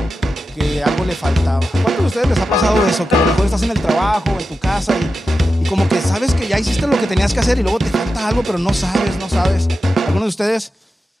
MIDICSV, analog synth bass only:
0, 0, Header, 1, 2, 480
1, 0, Start_track
1, 0, Tempo, 505476
1, 1291, Time_signature, 4, 2, 24, 8
1, 9692, End_track
2, 0, Start_track
2, 0, Title_t, "Analog synth bass"
2, 0, Program_c, 0, 38
2, 214, Note_on_c, 0, 30, 94
2, 304, Note_off_c, 0, 30, 0
2, 459, Note_on_c, 0, 30, 48
2, 506, Note_off_c, 0, 30, 0
2, 572, Note_on_c, 0, 30, 101
2, 754, Note_off_c, 0, 30, 0
2, 822, Note_on_c, 0, 33, 48
2, 868, Note_off_c, 0, 33, 0
2, 934, Note_on_c, 0, 33, 96
2, 1024, Note_off_c, 0, 33, 0
2, 1181, Note_on_c, 0, 39, 104
2, 1268, Note_off_c, 0, 39, 0
2, 1294, Note_on_c, 0, 40, 103
2, 1565, Note_off_c, 0, 40, 0
2, 1649, Note_on_c, 0, 42, 88
2, 1741, Note_off_c, 0, 42, 0
2, 1892, Note_on_c, 0, 42, 96
2, 1982, Note_off_c, 0, 42, 0
2, 2131, Note_on_c, 0, 40, 85
2, 2221, Note_off_c, 0, 40, 0
2, 2361, Note_on_c, 0, 35, 50
2, 2411, Note_off_c, 0, 35, 0
2, 2484, Note_on_c, 0, 35, 91
2, 2668, Note_off_c, 0, 35, 0
2, 2968, Note_on_c, 0, 38, 105
2, 3059, Note_off_c, 0, 38, 0
2, 3082, Note_on_c, 0, 34, 85
2, 3175, Note_off_c, 0, 34, 0
2, 3207, Note_on_c, 0, 35, 97
2, 3480, Note_off_c, 0, 35, 0
2, 3569, Note_on_c, 0, 33, 86
2, 3660, Note_off_c, 0, 33, 0
2, 3809, Note_on_c, 0, 33, 93
2, 3900, Note_off_c, 0, 33, 0
2, 4047, Note_on_c, 0, 30, 104
2, 4138, Note_off_c, 0, 30, 0
2, 4287, Note_on_c, 0, 30, 48
2, 4335, Note_off_c, 0, 30, 0
2, 4409, Note_on_c, 0, 30, 94
2, 4590, Note_off_c, 0, 30, 0
2, 4647, Note_on_c, 0, 33, 45
2, 4695, Note_off_c, 0, 33, 0
2, 4765, Note_on_c, 0, 33, 87
2, 4857, Note_off_c, 0, 33, 0
2, 5005, Note_on_c, 0, 39, 103
2, 5097, Note_off_c, 0, 39, 0
2, 5125, Note_on_c, 0, 40, 91
2, 5399, Note_off_c, 0, 40, 0
2, 5485, Note_on_c, 0, 42, 97
2, 5577, Note_off_c, 0, 42, 0
2, 5737, Note_on_c, 0, 42, 97
2, 5825, Note_off_c, 0, 42, 0
2, 5968, Note_on_c, 0, 40, 82
2, 6059, Note_off_c, 0, 40, 0
2, 6208, Note_on_c, 0, 35, 47
2, 6256, Note_off_c, 0, 35, 0
2, 6327, Note_on_c, 0, 35, 92
2, 6510, Note_off_c, 0, 35, 0
2, 6806, Note_on_c, 0, 38, 97
2, 6898, Note_off_c, 0, 38, 0
2, 6928, Note_on_c, 0, 34, 89
2, 7020, Note_off_c, 0, 34, 0
2, 7047, Note_on_c, 0, 35, 98
2, 7321, Note_off_c, 0, 35, 0
2, 7413, Note_on_c, 0, 33, 93
2, 7503, Note_off_c, 0, 33, 0
2, 7650, Note_on_c, 0, 33, 97
2, 7741, Note_off_c, 0, 33, 0
2, 7894, Note_on_c, 0, 30, 83
2, 7984, Note_off_c, 0, 30, 0
2, 8135, Note_on_c, 0, 30, 51
2, 8182, Note_off_c, 0, 30, 0
2, 8251, Note_on_c, 0, 30, 91
2, 8433, Note_off_c, 0, 30, 0
2, 8493, Note_on_c, 0, 33, 50
2, 8541, Note_off_c, 0, 33, 0
2, 8612, Note_on_c, 0, 33, 97
2, 8703, Note_off_c, 0, 33, 0
2, 8846, Note_on_c, 0, 39, 104
2, 8939, Note_off_c, 0, 39, 0
2, 8978, Note_on_c, 0, 40, 94
2, 9249, Note_off_c, 0, 40, 0
2, 9338, Note_on_c, 0, 42, 94
2, 9427, Note_off_c, 0, 42, 0
2, 9570, Note_on_c, 0, 42, 95
2, 9663, Note_off_c, 0, 42, 0
2, 9692, End_track
0, 0, End_of_file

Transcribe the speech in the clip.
que algo le faltaba. ¿Cuántos de ustedes les ha pasado eso? Que a lo mejor estás en el trabajo o en tu casa y, y como que sabes que ya hiciste lo que tenías que hacer y luego te falta algo, pero no sabes, no sabes. Algunos de ustedes,